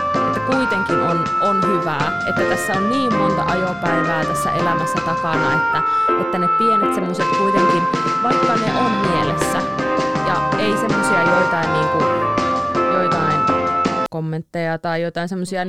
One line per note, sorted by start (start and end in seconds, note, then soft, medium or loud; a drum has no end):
0.00 0.12 F1 medium
0.00 0.35 D5 loud
0.14 0.49 A1 medium
0.14 0.29 C4 medium
0.14 0.30 C4 medium
0.14 0.29 F4 medium
0.14 0.30 F4 medium
0.14 0.30 A4 medium
0.14 0.30 C5 loud
0.14 0.30 C5 medium
0.14 kick medium
0.14 closed hi-hat medium
0.33 0.51 C5 medium
0.33 closed hi-hat soft
0.52 0.86 F1 medium
0.52 0.86 A#4 medium
0.52 kick loud
0.52 cross-stick loud
0.52 closed hi-hat medium
0.71 muted clean electric guitar stroke medium
0.71 closed hi-hat soft
0.89 1.03 C4 medium
0.89 1.04 C4 medium
0.89 1.03 F4 medium
0.89 1.04 F4 medium
0.89 1.04 A4 medium
0.89 2.04 A4 medium
0.89 1.04 A4 medium
0.89 1.04 C5 loud
0.89 1.04 C5 medium
0.89 kick medium
0.89 closed hi-hat medium
1.08 1.21 C4 medium
1.08 1.22 F4 medium
1.08 1.22 A4 medium
1.08 1.22 C5 medium
1.08 cross-stick medium
1.26 kick loud
1.26 closed hi-hat medium
1.45 closed hi-hat soft
1.62 1.77 C4 medium
1.62 1.78 C4 medium
1.62 1.77 F4 medium
1.62 1.78 F4 medium
1.62 1.78 A4 medium
1.62 1.78 C5 loud
1.62 1.78 C5 medium
1.62 kick medium
1.62 closed hi-hat medium
1.82 muted clean electric guitar stroke soft
1.82 closed hi-hat soft
2.00 2.35 G1 medium
2.00 2.39 F5 loud
2.00 kick loud
2.00 cross-stick loud
2.00 closed hi-hat medium
2.20 closed hi-hat soft
2.37 2.55 A#1 medium
2.37 2.52 C4 medium
2.37 2.51 C4 medium
2.37 2.52 F4 medium
2.37 2.52 A4 medium
2.37 2.52 C5 loud
2.37 2.52 C5 medium
2.37 2.76 D#5 loud
2.37 kick medium
2.37 open hi-hat medium
2.56 2.64 A4 soft
2.56 2.64 C5 soft
2.56 closed hi-hat soft
2.74 3.09 C2 medium
2.74 3.13 D5 loud
2.74 kick loud
2.74 closed hi-hat medium
2.93 closed hi-hat soft
3.11 3.46 D#2 medium
3.11 3.26 C4 medium
3.11 3.26 D#4 medium
3.11 3.26 G4 medium
3.11 3.27 G4 medium
3.11 3.50 C5 loud
3.11 3.26 C5 medium
3.11 3.27 C5 loud
3.11 kick medium
3.11 closed hi-hat medium
3.30 closed hi-hat soft
3.48 3.83 C2 medium
3.48 3.87 F5 loud
3.48 kick loud
3.48 cross-stick loud
3.48 closed hi-hat medium
3.67 muted clean electric guitar stroke medium
3.67 closed hi-hat soft
3.85 4.00 C4 medium
3.85 4.00 D#4 medium
3.85 4.00 G4 medium
3.85 4.01 C5 medium
3.85 4.00 C5 loud
3.85 4.24 D#5 medium
3.85 kick medium
3.85 closed hi-hat medium
4.04 4.18 C4 medium
4.04 4.18 D#4 medium
4.04 4.19 G4 medium
4.04 4.19 C5 medium
4.04 cross-stick medium
4.04 closed hi-hat soft
4.22 4.57 D2 medium
4.22 4.61 D5 loud
4.22 kick loud
4.22 closed hi-hat medium
4.42 closed hi-hat soft
4.59 4.77 C2 medium
4.59 4.74 C4 medium
4.59 4.74 D#4 medium
4.59 4.75 G4 medium
4.59 4.74 G4 medium
4.59 4.75 C5 medium
4.59 4.96 C5 medium
4.59 4.75 C5 loud
4.59 kick medium
4.59 closed hi-hat medium
4.78 muted clean electric guitar stroke soft
4.78 closed hi-hat soft
4.97 5.31 C2 medium
4.97 5.35 C5 medium
4.97 kick loud
4.97 cross-stick loud
4.97 closed hi-hat medium
5.17 closed hi-hat soft
5.33 5.51 G1 medium
5.33 5.48 C4 medium
5.33 5.49 C4 medium
5.33 5.48 D#4 medium
5.33 5.49 D#4 medium
5.33 5.49 G4 medium
5.33 5.72 A#4 medium
5.33 5.49 C5 medium
5.33 kick medium
5.33 open hi-hat medium
5.53 5.60 G4 soft
5.53 5.60 C5 soft
5.53 closed hi-hat soft
5.72 6.78 A4 medium
6.08 6.22 C4 medium
6.08 6.23 C4 medium
6.08 6.23 F4 medium
6.08 6.23 A4 medium
6.08 6.23 C5 medium
6.08 6.23 C5 loud
6.65 muted clean electric guitar stroke soft
6.82 6.96 C4 medium
6.82 6.97 C4 medium
6.82 6.97 F4 medium
6.82 6.97 A4 medium
6.82 6.97 C5 medium
7.01 7.15 C4 medium
7.01 7.15 F4 medium
7.01 7.15 A4 medium
7.01 7.15 C5 medium
7.19 7.89 C5 loud
7.19 snare medium
7.32 snare soft
7.56 7.71 C4 medium
7.56 7.71 F4 medium
7.56 7.71 A4 medium
7.56 7.71 C5 loud
7.56 7.72 C5 medium
7.56 snare medium
7.69 snare medium
7.75 muted clean electric guitar stroke soft
7.94 8.70 A4 medium
7.94 snare medium
8.06 snare medium
8.30 8.45 C4 medium
8.30 8.45 F4 medium
8.30 8.45 A4 medium
8.30 8.46 A4 medium
8.30 8.45 C5 medium
8.30 8.46 C5 medium
8.30 snare medium
8.43 snare medium
8.50 8.57 A4 soft
8.50 8.57 C5 soft
8.55 snare medium
8.67 9.02 C2 loud
8.67 8.89 C3 medium
8.67 8.97 D#3 medium
8.67 8.97 G3 medium
8.67 8.97 C4 loud
8.67 9.21 C5 loud
8.67 kick loud
8.67 crash loud
8.86 closed hi-hat soft
9.04 9.39 D#2 loud
9.04 9.26 D#3 medium
9.04 9.34 D#3 medium
9.04 9.34 G3 medium
9.04 9.34 A#3 medium
9.04 9.19 C4 medium
9.04 9.19 D#4 medium
9.04 9.19 G4 medium
9.04 9.20 G4 medium
9.04 9.19 C5 loud
9.04 9.20 C5 medium
9.04 kick loud
9.04 closed hi-hat medium
9.23 9.81 D5 medium
9.23 closed hi-hat soft
9.41 9.76 C2 medium
9.41 9.63 C3 medium
9.41 9.57 D#3 medium
9.41 9.57 G3 medium
9.41 9.56 C4 loud
9.41 kick loud
9.41 snare loud
9.41 closed hi-hat medium
9.60 closed hi-hat medium
9.78 10.08 D#3 medium
9.78 10.08 G3 medium
9.78 9.93 C4 medium
9.78 10.08 C4 medium
9.78 9.93 C4 medium
9.78 10.08 D#4 medium
9.78 9.93 D#4 medium
9.78 9.94 D#4 medium
9.78 9.93 G4 medium
9.78 9.94 G4 medium
9.78 9.93 C5 loud
9.78 9.94 C5 medium
9.78 10.16 C5 medium
9.78 kick loud
9.78 closed hi-hat medium
9.97 10.11 C4 medium
9.97 10.11 D#4 medium
9.97 10.11 G4 medium
9.97 10.12 C5 medium
9.97 snare medium
9.97 closed hi-hat soft
10.15 10.50 D2 loud
10.15 10.38 D3 loud
10.15 10.45 C4 medium
10.15 10.45 D#4 medium
10.15 10.45 G4 medium
10.15 10.86 C5 medium
10.15 10.45 D#5 medium
10.15 kick loud
10.15 closed hi-hat medium
10.35 closed hi-hat medium
10.52 10.70 C2 loud
10.52 10.64 C3 medium
10.52 10.82 D#3 medium
10.52 10.82 G3 medium
10.52 10.67 C4 medium
10.52 10.82 C4 medium
10.52 10.67 C4 medium
10.52 10.82 D#4 medium
10.52 10.67 D#4 medium
10.52 10.68 D#4 medium
10.52 10.67 G4 medium
10.52 10.68 G4 medium
10.52 10.68 C5 loud
10.52 10.68 C5 medium
10.52 kick loud
10.52 closed hi-hat medium
10.71 10.83 C4 medium
10.71 10.83 D#4 medium
10.71 10.83 G4 medium
10.71 10.82 C5 medium
10.71 closed hi-hat soft
10.89 11.24 C2 loud
10.89 11.12 C3 medium
10.89 11.42 G3 medium
10.89 11.42 C4 medium
10.89 11.42 D#4 medium
10.89 11.42 G4 loud
10.89 11.67 A#4 medium
10.89 kick loud
10.89 snare loud
10.89 closed hi-hat loud
11.10 closed hi-hat soft
11.26 11.44 G1 medium
11.26 11.38 G2 medium
11.26 11.41 C4 medium
11.26 11.41 D#4 medium
11.26 11.42 D#4 medium
11.26 11.42 G4 loud
11.26 11.41 G4 medium
11.26 11.42 C5 loud
11.26 11.42 C5 medium
11.26 kick medium
11.26 open hi-hat medium
11.45 11.53 G4 soft
11.45 11.53 C5 soft
11.45 closed hi-hat soft
11.63 11.98 F1 loud
11.63 11.86 F2 medium
11.63 11.93 F3 medium
11.63 11.93 A3 loud
11.63 11.93 C4 loud
11.63 11.93 F4 loud
11.63 12.22 C5 medium
11.63 kick loud
11.63 closed hi-hat medium
11.82 closed hi-hat medium
12.00 12.35 A1 medium
12.00 12.23 A2 medium
12.00 12.30 D#3 medium
12.00 12.30 A3 medium
12.00 12.30 C4 medium
12.00 12.15 C4 medium
12.00 12.16 C4 medium
12.00 12.30 D#4 medium
12.00 12.15 F4 medium
12.00 12.16 F4 medium
12.00 12.16 A4 medium
12.00 12.16 A4 loud
12.00 12.16 C5 loud
12.00 12.16 C5 medium
12.00 kick loud
12.00 closed hi-hat medium
12.21 12.72 D5 medium
12.37 12.72 F1 medium
12.37 12.60 F2 medium
12.37 12.53 F3 medium
12.37 12.53 A3 medium
12.37 12.53 C4 medium
12.37 12.53 F4 loud
12.37 kick loud
12.37 snare loud
12.37 closed hi-hat loud
12.56 closed hi-hat medium
12.74 13.04 G3 medium
12.74 13.04 C4 medium
12.74 12.89 C4 loud
12.74 12.90 C4 medium
12.74 13.04 D#4 medium
12.74 12.89 F4 medium
12.74 12.90 F4 medium
12.74 13.04 G4 medium
12.74 12.90 A4 medium
12.74 13.85 A4 loud
12.74 12.90 A4 medium
12.74 12.90 C5 loud
12.74 12.90 C5 medium
12.74 kick medium
12.74 closed hi-hat medium
12.94 13.08 C4 medium
12.94 13.08 F4 medium
12.94 13.08 A4 medium
13.11 13.46 G1 medium
13.11 13.34 G2 loud
13.11 13.41 A3 medium
13.11 13.41 C4 medium
13.11 13.41 F4 medium
13.11 13.41 A4 loud
13.11 kick loud
13.11 closed hi-hat medium
13.30 closed hi-hat soft
13.47 13.66 F1 loud
13.47 13.60 F2 medium
13.47 13.78 F3 medium
13.47 13.78 A3 medium
13.47 13.78 C4 medium
13.47 13.63 C4 loud
13.47 13.64 C4 medium
13.47 13.78 F4 medium
13.47 13.64 F4 medium
13.47 13.64 A4 medium
13.47 13.64 A4 loud
13.47 13.64 C5 loud
13.47 kick medium
13.47 closed hi-hat medium
13.67 closed hi-hat soft
13.85 14.06 F1 loud
13.85 14.06 F2 medium
13.85 14.06 A3 loud
13.85 14.06 C4 loud
13.85 14.06 F4 loud
13.85 14.06 A4 loud
13.85 14.06 A4 medium
13.85 kick loud
13.85 snare loud
13.85 closed hi-hat loud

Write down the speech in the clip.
että mm. kuitenkin on, on hyvää, että tässä on niin monta mm. ajopäivää tässä elämässä takana, että, että ne mm. pienet semmoiset kuitenkin, vaikka ne on mm. mielessä ja mm. ei semmoisia joitain, niin kuin, joitain kommentteja tai jotain semmoisia mm.